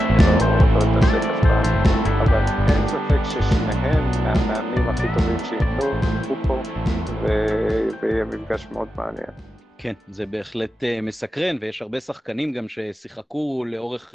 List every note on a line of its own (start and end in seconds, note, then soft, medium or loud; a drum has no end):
0.00 0.18 A2 medium
0.00 0.18 E3 medium
0.00 0.19 A3 soft
0.00 0.19 C4 medium
0.00 0.20 E4 medium
0.00 0.19 E5 medium
0.10 0.18 A1 medium
0.18 0.36 E2 medium
0.18 0.59 A2 medium
0.18 0.59 E3 medium
0.18 0.41 A3 medium
0.18 0.40 C4 medium
0.18 0.39 E4 medium
0.18 0.39 D5 medium
0.18 kick loud
0.18 snare loud
0.39 1.07 A1 medium
0.39 0.60 A3 medium
0.39 0.61 C4 medium
0.39 0.62 E4 medium
0.39 0.61 C5 medium
0.39 closed hi-hat medium
0.60 1.22 A2 medium
0.60 1.00 E3 medium
0.60 1.01 A3 medium
0.60 1.02 C4 medium
0.60 1.03 E4 medium
0.60 kick loud
0.81 closed hi-hat medium
1.02 1.84 E3 medium
1.02 1.65 A3 medium
1.02 1.64 C4 medium
1.02 1.62 E4 medium
1.02 1.22 A4 medium
1.02 1.23 D5 medium
1.02 kick medium
1.02 snare medium
1.22 1.42 A4 medium
1.22 1.43 D5 medium
1.22 closed hi-hat medium
1.43 1.60 A1 medium
1.43 1.62 A4 medium
1.43 1.62 C5 medium
1.43 kick medium
1.63 1.73 A1 medium
1.63 1.85 A3 medium
1.63 1.85 C4 medium
1.63 1.85 E4 medium
1.63 1.83 A4 medium
1.63 1.84 C5 medium
1.63 closed hi-hat medium
1.74 1.83 F#1 medium
1.84 1.93 F#1 medium
1.84 2.04 A2 medium
1.84 2.04 E3 medium
1.84 2.05 A3 medium
1.84 2.04 C4 medium
1.84 2.05 C4 medium
1.84 2.05 E4 medium
1.84 2.05 A4 medium
1.84 kick medium
1.84 snare loud
2.05 2.48 G1 medium
2.05 2.25 G2 medium
2.05 2.25 D3 medium
2.05 2.26 G3 medium
2.05 2.27 B3 medium
2.05 2.28 D4 medium
2.05 2.25 E4 medium
2.05 2.26 A4 medium
2.05 closed hi-hat medium
2.26 2.89 G2 medium
2.26 2.67 D3 medium
2.26 2.68 G3 medium
2.26 2.70 B3 medium
2.26 2.70 D4 medium
2.26 3.49 G4 medium
2.26 kick loud
2.47 closed hi-hat medium
2.58 2.67 G1 medium
2.68 2.85 G1 medium
2.68 3.52 D3 medium
2.68 3.32 G3 medium
2.68 3.31 B3 medium
2.68 3.30 D4 medium
2.68 kick loud
2.68 snare loud
2.88 closed hi-hat medium
3.10 kick medium
3.30 3.53 G3 soft
3.30 3.53 B3 medium
3.30 3.54 D4 medium
3.30 closed hi-hat medium
3.40 3.49 G1 medium
3.51 3.69 A1 medium
3.51 3.72 G2 medium
3.51 3.72 D3 medium
3.51 3.72 G3 medium
3.51 3.73 B3 medium
3.51 3.71 D4 medium
3.51 kick medium
3.51 snare medium
3.72 4.40 B1 medium
3.72 3.93 F#3 medium
3.72 3.94 B3 medium
3.72 3.95 D4 medium
3.72 closed hi-hat medium
3.76 3.92 B2 medium
3.93 4.33 B2 medium
3.93 4.35 F#3 medium
3.93 4.35 B3 medium
3.93 4.36 D4 medium
3.93 kick medium
4.13 closed hi-hat medium
4.35 5.17 B2 medium
4.35 5.00 F#3 medium
4.35 4.98 B3 medium
4.35 4.97 D4 medium
4.35 kick medium
4.35 snare medium
4.55 closed hi-hat medium
4.77 4.94 B1 medium
4.77 4.97 D5 medium
4.77 kick medium
4.97 5.06 B1 medium
4.97 5.17 F#3 soft
4.97 5.19 B3 medium
4.97 5.19 D4 medium
4.97 5.60 E5 medium
4.97 closed hi-hat medium
5.08 5.17 A1 medium
5.18 5.35 E2 medium
5.18 5.59 B2 medium
5.18 5.40 F#3 medium
5.18 5.39 B3 medium
5.18 5.37 D4 medium
5.18 kick medium
5.18 snare medium
5.38 5.60 F#3 medium
5.38 5.59 B3 medium
5.38 5.59 D4 medium
5.38 closed hi-hat medium
5.60 5.77 A1 medium
5.60 6.85 A2 medium
5.60 6.03 E3 medium
5.60 6.04 A3 medium
5.60 6.04 C4 medium
5.60 6.06 E4 medium
5.60 5.82 D5 medium
5.60 kick loud
5.81 6.01 C5 medium
5.81 closed hi-hat medium
5.93 6.01 A1 medium
6.02 6.20 A1 medium
6.02 6.85 E3 medium
6.02 6.67 A3 medium
6.02 6.66 C4 medium
6.02 6.64 E4 medium
6.02 6.23 C5 medium
6.02 kick medium
6.02 snare medium
6.24 closed hi-hat medium
6.44 kick medium
6.65 6.86 A3 medium
6.65 6.86 C4 medium
6.65 6.87 E4 medium
6.65 closed hi-hat medium
6.76 6.84 A1 medium
6.85 7.03 E2 medium
6.85 7.27 A2 medium
6.85 7.28 E3 medium
6.85 7.08 A3 medium
6.85 7.07 C4 medium
6.85 7.05 E4 medium
6.85 kick medium
6.85 snare medium
7.06 7.75 A1 medium
7.06 7.28 A3 medium
7.06 7.29 C4 medium
7.06 7.30 E4 medium
7.06 closed hi-hat medium
7.28 7.91 A2 medium
7.28 7.69 E3 medium
7.28 7.71 A3 medium
7.28 7.71 C4 medium
7.28 7.72 E4 medium
7.28 kick loud
7.48 7.91 E5 medium
7.48 closed hi-hat medium
7.70 8.53 E3 medium
7.70 8.34 A3 medium
7.70 8.33 C4 medium
7.70 8.31 E4 medium
7.70 kick medium
7.70 snare medium
7.90 8.32 G5 medium
7.90 closed hi-hat medium
8.11 8.28 A1 medium
8.11 kick medium
8.32 8.41 A1 medium
8.32 8.53 A3 soft
8.32 8.54 C4 medium
8.32 8.55 E4 medium
8.32 8.53 D5 medium
8.32 closed hi-hat medium
8.43 8.52 F#1 medium
8.53 8.62 F#1 medium
8.53 8.73 A2 medium
8.53 8.74 E3 medium
8.53 8.74 A3 medium
8.53 8.74 C4 medium
8.53 8.74 E4 medium
8.53 8.97 G5 medium
8.53 kick medium
8.53 snare medium
8.74 9.17 G1 medium
8.74 8.93 G2 medium
8.74 8.94 D3 medium
8.74 8.95 G3 medium
8.74 8.96 B3 medium
8.74 8.96 D4 medium
8.74 closed hi-hat medium
8.95 9.58 G2 medium
8.95 9.35 D3 medium
8.95 9.37 G3 medium
8.95 9.37 B3 medium
8.95 9.38 D4 medium
8.95 9.17 E5 medium
8.95 kick loud
9.17 9.58 G5 medium
9.17 closed hi-hat medium
9.27 9.35 G1 medium
9.36 9.54 G1 medium
9.36 10.21 D3 medium
9.36 10.01 G3 medium
9.36 10.00 B3 medium
9.36 9.99 D4 medium
9.36 kick medium
9.36 snare medium
9.58 closed hi-hat medium
9.79 10.21 A4 medium
9.79 kick medium
10.00 10.22 G3 soft
10.00 10.23 B3 soft
10.00 10.23 D4 medium
10.00 closed hi-hat medium
10.12 10.20 G1 medium
10.21 10.38 E2 medium
10.21 10.41 G2 medium
10.21 10.42 D3 medium
10.21 10.42 G3 medium
10.21 10.42 B3 medium
10.21 10.42 D4 medium
10.21 10.42 D5 medium
10.21 kick medium
10.21 snare medium
10.42 11.10 A1 medium
10.42 10.62 A2 medium
10.42 10.63 E3 medium
10.42 10.64 A3 medium
10.42 10.65 C4 medium
10.42 10.65 E4 medium
10.42 10.83 E5 medium
10.42 closed hi-hat medium
10.63 11.26 A2 medium
10.63 11.03 E3 medium
10.63 11.04 A3 medium
10.63 11.06 C4 medium
10.63 11.06 E4 medium
10.63 kick medium
10.84 11.66 E5 medium
10.84 closed hi-hat medium
11.05 11.89 E3 medium
11.05 11.70 A3 medium
11.05 11.69 C4 medium
11.05 11.68 E4 medium
11.05 kick medium
11.25 closed hi-hat medium
11.47 11.64 A1 medium
11.47 kick medium
11.68 11.77 A1 medium
11.68 11.90 A3 soft
11.68 11.90 C4 medium
11.68 11.91 E4 medium
11.68 closed hi-hat medium
11.78 11.87 F#1 medium
11.89 12.06 A1 medium
11.89 12.30 A2 medium
11.89 12.30 E3 medium
11.89 12.11 A3 medium
11.89 12.10 C4 medium
11.89 12.09 E4 medium
11.89 kick medium
12.10 12.31 A3 soft
12.10 12.31 C4 medium
12.10 12.30 E4 medium
12.10 closed hi-hat medium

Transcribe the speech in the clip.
אני לא, לא אתעסק אף פעם, אבל אין ספק ששניהם מהמאמנים הכי טובים שימנו פה, ו... ויהיה מפגש מאוד מעניין. כן, זה בהחלט uh, מסקרן, ויש הרבה שחקנים גם ששיחקו לאורך